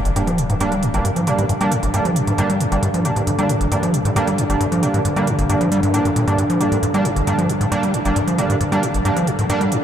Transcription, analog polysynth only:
0.16 G3 A#3 D4
0.61 G3 A#3 D4
0.94 G3 A#3 D4
1.27 G3 A#3 D4
1.61 G3 A#3 D4
1.94 G3 A#3 D4
2.38 G3 A#3 D4
2.72 G3 A#3 D4
3.05 G3 A#3 D4
3.39 G3 A#3 D4
3.72 G3 A#3 D4
4.16 G3 A#3 D4
4.50 G3 A#3 D4
4.83 G3 A#3 D4
5.16 G3 A#3 D4
5.49 G3 A#3 D4
5.94 G3 A#3 D4
6.28 G3 A#3 D4
6.61 G3 A#3 D4
6.94 G3 A#3 D4
7.27 G3 A#3 D4
7.72 G3 A#3 D4
8.05 G3 A#3 D4
8.38 G3 A#3 D4
8.72 G3 A#3 D4
9.05 G3 A#3 D4
9.50 G3 A#3 D4

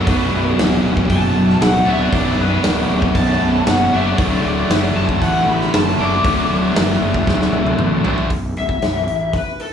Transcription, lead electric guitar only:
0.08 B4
1.11 A5
1.63 F#5
1.89 E5
2.02 D5
2.40 B4
3.16 A5
3.68 F#5
3.94 E5
4.07 D5
4.45 D5
4.97 A5
5.22 F#5
5.49 B5
5.75 A5
6.01 D6
8.59 E5
9.36 B4
9.61 A4

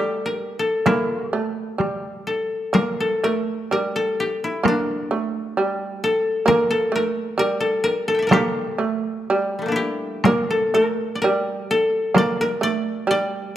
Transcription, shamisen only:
Already playing: G3
0.86 A#3
1.33 A3
1.78 G3
2.73 A#3
3.24 A3
3.71 G3
4.63 A#3
5.11 A3
5.57 G3
6.46 A#3
6.92 A3
7.38 G3
8.31 A#3
8.78 A3
9.30 G3
10.26 A#3
10.74 A3
11.24 G3
12.14 A#3
12.61 A3
13.07 G3

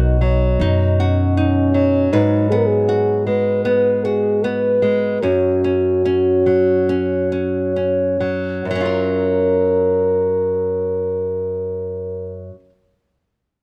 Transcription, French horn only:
Already playing: A#4
1.00 C#4
2.12 D#4
2.50 G#4
2.56 A#4
2.67 G#4
3.27 B4
3.65 B4
4.04 G#4
4.44 B4
5.23 F#4
8.66 A#4

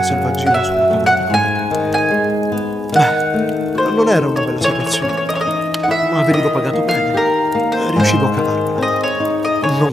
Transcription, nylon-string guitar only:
Already playing: F#2
0.10 C#3
0.51 F#3
0.90 A3
1.30 G#2
1.71 D#3
2.11 G#3
2.52 B3
2.92 D#3
3.34 A3
3.75 F#4
4.19 A4
4.61 E3
5.04 C#4
5.47 D#4
5.88 E4
6.31 D#3
6.73 A#3
7.14 G4
7.55 A#3
7.96 G#2
8.37 D#3
8.78 C4
9.20 D#4
9.62 C#3

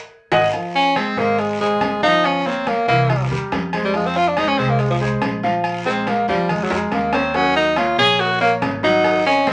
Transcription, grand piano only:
0.32 D#5 F#5 G#5
0.53 F3 F4
0.96 G#3 G#4 C5
1.17 G#3 G#4 C5
1.60 G#3 G#4 C5
2.03 F3 F4 F5
2.46 A#3 A#4 C#5
2.88 E3 E4 E5
3.10 G3 G4 A#4
3.31 G3 G4 A#4
3.74 G#3 G#4 C5
3.95 F3 F4 F5
4.37 G#3 G#4 C5
4.58 G#3 G#4 C5
5.01 G#3 G#4 C5
5.43 F3 F4 F5
5.86 G#3 G#4 A#4
6.29 F3 F4 F5
6.49 G#3 G#4 A#4
6.71 G#3 G#4 A#4
7.14 A#3 A#4 C#5
7.34 F#3 F#4 F#5
7.77 A#3 A#4 C#5
7.98 A#3 A#4 C#5
8.40 A#3 A#4 C#5
8.83 F#3 F#4 F#5
9.26 C4 C5 D#5

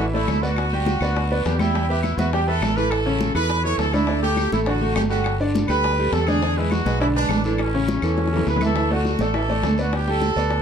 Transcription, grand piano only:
0.00 E3 E4 E5
0.14 A3 A4 D5
0.42 B3 B4 D5
0.73 G3 G4 G5
1.02 B3 B4 D5
1.31 B3 B4 D5
1.60 G3 G4 G5
1.74 G3 G4 G5
1.89 B3 B4 E5
2.18 B3 B4 E5
2.33 G3 G4 G5
2.48 B3 B4 E5
2.77 E3 E4 A4
3.06 C#3 C#4 C#5
3.35 E3 E4 A4
3.64 E3 E4 A4
3.93 D3 D4 D5
4.08 D3 D4 D5
4.23 A3 A4
4.52 A3 A4
4.67 D3 D4 D5
4.81 A3 A4
5.10 G3 G4 A4
5.40 D3 D4 D5
5.69 G3 G4 A4
5.99 G3 G4 A4
6.28 D3 D4 D5
6.42 D3 D4 D5
6.57 G#3 G#4 B4
6.86 G#3 G#4 B4
7.01 D3 D4 D5
7.16 G#3 G#4 B4
7.45 E3 E4 A4
7.74 C#3 C#4 C#5
8.03 E3 E4 A4
8.33 E3 E4 A4
8.62 E3 E4 E5
8.76 E3 E4 E5
8.90 A3 A4 D5
9.20 A3 A4 D5
9.35 E3 E4 E5
9.49 A3 A4 D5
9.78 B3 B4 D5
10.07 G3 G4 G5
10.36 B3 B4 D5

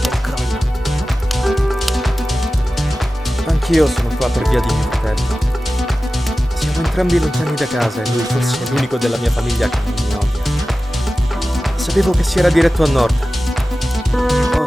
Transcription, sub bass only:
0.37 B1
0.74 B1
0.85 B1
1.33 B1
1.81 B1
2.29 B1
2.66 B1
2.77 B1
3.25 B1
3.73 B1
4.21 B1
4.59 B1
4.69 B1
5.18 B1
5.66 B1
6.14 B1
6.51 B1
6.62 B1
7.10 B1
9.49 B1
9.97 B1
10.35 B1
10.46 B1
10.93 B1
11.42 B1
11.90 B1
12.27 B1
12.38 B1
12.86 B1
13.34 B1
13.82 B1
14.19 B1
14.29 B1

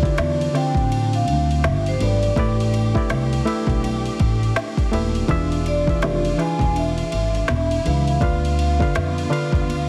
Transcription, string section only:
Already playing: D3 C4 D4
1.63 F3 B3 G4
2.37 A3 D4
5.30 G#3 F4
7.49 E4
8.22 D3 B3 F4

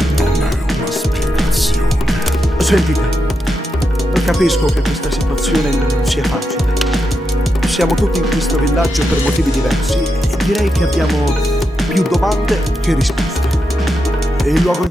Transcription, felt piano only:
Already playing: A#3 D#4 E4 G#4
0.18 A#3 D#4 E4 G#4
0.78 A#3 D#4 E4 A#4
1.04 A#3 D#4 E4 G#4
1.56 A#3 D#4 E4 G#4
2.43 A#3 D#4 E4 G#4
2.95 A#3 D#4 E4 G#4
3.81 B3 C#4 F#4 A#4
4.33 B3 C#4 F#4 A#4
5.20 B3 C#4 F#4 A#4
5.72 B3 C#4 F#4 A#4
6.33 B3 C#4 F#4 B4
6.59 B3 C#4 F#4 A#4
7.11 B3 C#4 F#4 A#4
7.97 B3 C#4 F#4 A#4
8.50 B3 C#4 F#4 A#4
9.11 B3 C#4 F#4 B4
9.36 A#3 D#4 E4 G#4
9.88 A#3 D#4 E4 G#4
10.74 A#3 D#4 E4 G#4
11.27 A#3 D#4 E4 G#4
11.88 A#3 D#4 E4 A#4
12.13 A#3 D#4 E4 G#4
12.66 A#3 D#4 E4 G#4
13.52 A#3 D#4 E4 G#4
14.05 A#3 D#4 E4 G#4

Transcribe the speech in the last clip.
non è una spiegazione. Sentite, capisco che questa situazione non sia facile. Siamo tutti in questo villaggio per motivi diversi e direi che abbiamo più domande che risposte. Il luogo in